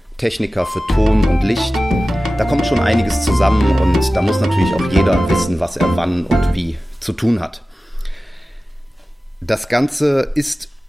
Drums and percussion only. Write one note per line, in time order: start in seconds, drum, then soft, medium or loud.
0.89 high bongo medium
0.89 high conga soft
1.06 high bongo soft
1.06 high conga soft
1.06 high timbale medium
1.23 high bongo medium
1.23 high conga medium
1.23 high timbale medium
1.23 low timbale medium
1.23 claves medium
1.40 high conga soft
1.56 high bongo medium
1.56 high conga soft
1.56 high timbale medium
1.74 high bongo soft
1.74 high conga soft
1.74 high timbale medium
1.74 claves medium
1.91 high bongo soft
1.91 low bongo medium
1.91 high conga medium
1.91 low timbale medium
2.08 high bongo soft
2.08 high conga medium
2.08 high timbale medium
2.25 high bongo medium
2.25 high conga soft
2.25 high timbale medium
2.25 claves medium
2.43 high bongo soft
2.43 high conga soft
2.59 high bongo medium
2.59 high conga medium
2.59 high timbale medium
2.59 low timbale medium
2.76 high conga soft
2.76 high timbale medium
2.76 claves medium
2.93 high bongo medium
2.93 high conga soft
2.93 high timbale medium
3.10 high bongo soft
3.10 high conga soft
3.10 high timbale medium
3.27 high bongo soft
3.27 low bongo medium
3.27 high conga soft
3.27 high timbale medium
3.27 low timbale medium
3.27 claves medium
3.43 high bongo soft
3.43 high conga medium
3.61 high bongo medium
3.61 high conga soft
3.78 high bongo soft
3.78 high conga soft
3.78 high timbale medium
3.94 high bongo medium
3.94 high conga loud
3.94 high timbale loud
3.94 low timbale medium
3.94 claves medium
4.11 high conga soft
4.27 high bongo medium
4.27 high conga soft
4.27 high timbale medium
4.44 high bongo soft
4.44 high conga soft
4.44 high timbale medium
4.44 claves medium
4.61 high bongo soft
4.61 low bongo medium
4.61 high conga medium
4.61 low timbale medium
4.78 high bongo soft
4.78 high conga medium
4.78 high timbale medium
4.95 low bongo loud
4.95 high conga medium
4.95 high timbale loud
4.95 claves medium
5.13 low bongo loud
5.13 high conga loud
5.13 high timbale loud
5.13 claves medium
5.29 low bongo loud
5.29 high conga loud
5.29 high timbale medium
5.29 claves medium
5.80 low bongo medium
5.80 high conga loud
5.80 high timbale medium
5.80 claves medium
6.31 low bongo medium
6.31 low conga medium
6.31 low timbale medium
6.31 claves medium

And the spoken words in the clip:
Techniker für Ton und Licht. Da kommt schon einiges zusammen und da muss natürlich auch jeder wissen, was er wann und wie zu tun hat. Das Ganze ist